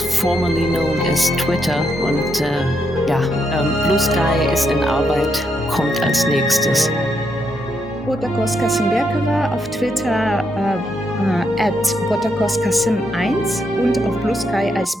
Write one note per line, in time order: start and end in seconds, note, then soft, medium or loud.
0.00 0.13 F1 medium
0.00 0.13 F2 medium
0.00 0.95 F2 medium
0.00 1.01 C3 medium
0.00 2.40 F3 medium
0.00 1.01 G#3 medium
0.00 2.44 G#3 medium
0.00 0.73 C4 medium
0.00 2.48 C4 medium
0.00 0.12 G4 medium
0.00 0.23 G#4 medium
0.00 0.37 G#4 medium
0.00 0.96 C7 loud
0.22 0.90 F1 medium
0.22 0.90 F2 medium
0.22 0.30 G#4 medium
0.22 0.63 C5 medium
0.22 0.30 C5 medium
0.22 1.77 C5 loud
0.47 0.88 G4 medium
0.61 0.69 G#4 medium
0.61 0.69 C5 medium
0.73 1.14 C4 medium
0.98 1.67 F1 medium
0.98 3.28 F2 medium
0.98 1.67 F2 loud
0.98 1.08 G#4 medium
0.98 1.08 C5 medium
0.98 1.37 C#7 loud
1.23 1.65 C3 soft
1.37 1.47 G#4 medium
1.37 1.47 C5 medium
1.37 2.55 C7 loud
1.49 1.91 G#3 medium
1.75 2.46 F1 medium
1.75 2.46 F2 medium
1.75 2.18 C4 medium
1.75 1.87 G#4 medium
1.75 2.16 A#4 medium
1.75 1.86 C5 medium
2.02 2.44 G4 medium
2.16 2.54 G#4 medium
2.16 2.24 G#4 medium
2.16 2.24 C5 medium
2.29 2.70 G#4 medium
2.55 3.23 F1 medium
2.55 3.23 F2 medium
2.55 2.64 G#4 medium
2.55 2.96 C5 medium
2.55 2.94 C5 medium
2.55 2.65 C5 medium
2.55 2.94 G#6 medium
2.81 3.22 G4 medium
2.94 3.04 G#4 medium
2.94 3.32 A#4 medium
2.94 3.03 C5 medium
3.06 3.32 C4 medium
3.14 5.70 C#3 medium
3.18 5.61 G#3 medium
3.23 7.13 C#5 medium
3.28 5.71 C#2 medium
3.28 5.77 D#4 medium
3.32 5.72 C#2 medium
3.32 5.72 C#3 medium
3.32 4.87 G#4 medium
3.32 4.11 G#4 medium
3.32 4.87 D#5 medium
3.32 4.26 F6 loud
3.58 4.00 G#2 medium
3.84 4.26 G#3 medium
4.10 4.53 C#4 medium
4.10 4.91 C#5 medium
4.30 4.50 C#6 medium
4.36 4.79 D#4 medium
4.49 4.90 D#6 medium
4.63 5.07 G#4 medium
4.90 5.74 G#4 medium
4.90 5.33 A#4 medium
4.90 5.35 C#5 medium
4.90 5.75 D#5 medium
4.90 5.76 F6 medium
5.18 5.64 D#4 medium
5.34 5.76 G#4 medium
5.46 5.75 C#4 medium
5.57 8.15 A#2 medium
5.62 8.06 G#3 medium
5.66 8.20 A#3 soft
5.71 8.22 F4 medium
5.75 8.17 A#1 medium
5.75 7.97 A#1 medium
5.75 6.49 A#2 medium
5.75 7.97 G#4 medium
5.75 7.97 C#5 medium
5.75 7.77 C#5 medium
5.75 7.77 A#6 loud
6.03 6.47 F2 medium
6.31 6.75 G#3 medium
6.58 6.96 D#3 medium
6.58 7.03 C#4 medium
6.86 7.30 F4 soft
6.99 7.40 C#3 medium
7.14 7.57 G#4 medium
7.40 7.81 C3 medium
7.40 7.84 C#5 soft
7.68 8.11 F4 medium
7.80 8.21 A#2 medium
7.95 8.21 C#4 medium
8.03 11.93 G#2 soft
8.07 11.97 G#3 soft
8.12 12.02 C4 soft
8.17 12.07 A#4 soft
8.17 8.39 A#5 medium
8.21 8.91 G#1 medium
8.21 8.91 G#2 medium
8.21 10.56 G#2 soft
8.21 12.93 A#3 medium
8.21 12.93 C4 medium
8.21 9.36 F4 loud
8.21 9.36 F5 medium
8.41 8.61 C6 soft
8.48 8.90 D#3 soft
8.60 8.80 A#5 soft
8.75 9.16 G#3 soft
8.80 9.00 C6 soft
9.00 9.70 G#1 medium
9.00 9.70 G#2 medium
9.00 9.43 C4 soft
9.00 9.19 A#5 soft
9.19 9.39 C6 soft
9.28 9.69 A#4 soft
9.39 10.60 D#4 medium
9.39 10.60 D#5 medium
9.39 9.59 A#5 soft
9.53 9.95 G#4 soft
9.59 9.79 C6 soft
9.78 10.51 G#1 medium
9.78 10.50 G#2 medium
9.78 10.22 C5 soft
9.78 9.97 A#5 soft
9.99 10.19 C6 soft
10.06 10.49 A#4 soft
10.19 10.40 A#5 soft
10.34 10.77 C4 soft
10.40 10.60 C6 soft
10.59 11.31 G#1 medium
10.59 12.93 G#2 medium
10.59 11.31 G#2 medium
10.59 11.39 G#4 medium
10.59 11.38 G#5 medium
10.59 10.79 A#5 medium
10.80 11.00 C6 soft
10.87 11.30 D#3 soft
10.99 11.20 A#5 soft
11.15 11.57 G#3 soft
11.20 11.40 C6 medium
11.40 12.10 G#1 medium
11.40 12.10 G#2 medium
11.40 11.83 C4 soft
11.40 12.94 A#4 loud
11.40 11.59 A#5 soft
11.40 12.97 A#5 medium
11.60 11.80 C6 soft
11.68 12.09 A#4 soft
11.79 11.99 A#5 soft
11.95 12.36 G#4 soft
11.99 12.19 C6 soft
12.19 12.88 G#1 medium
12.19 12.88 G#2 medium
12.19 12.61 C5 soft
12.19 12.38 A#5 soft
12.39 12.58 C6 soft
12.46 12.87 A#4 soft
12.58 12.77 A#5 soft
12.71 12.97 C4 soft
12.78 14.85 A#2 soft
12.78 12.97 C6 soft
12.83 14.85 G#3 soft
12.88 14.85 C#4 soft
12.92 14.85 A#4 soft
12.96 13.66 A#1 medium
12.96 13.66 A#2 medium
12.96 14.85 A#2 medium
12.96 14.85 G#3 medium
12.96 14.85 C#4 medium
12.96 14.12 G4 medium
12.96 14.12 G5 medium
12.96 13.15 A#5 medium
13.16 13.36 C#6 soft
13.24 13.65 F3 soft
13.37 13.56 A#5 soft
13.49 13.91 G#3 soft
13.56 13.76 C#6 medium
13.75 14.44 A#1 medium
13.75 14.44 A#2 medium
13.75 14.17 C#4 soft
13.75 13.94 A#5 soft
13.95 14.14 C#6 soft
14.01 14.43 A#4 soft
14.15 14.85 F4 medium
14.15 14.85 F5 medium
14.15 14.34 A#5 soft
14.28 14.69 G#4 soft
14.35 14.54 C#6 soft
14.53 14.85 A#1 medium
14.53 14.85 A#2 medium
14.53 14.85 C#5 soft
14.53 14.71 A#5 soft
14.74 14.85 C#6 soft
14.79 14.85 A#4 soft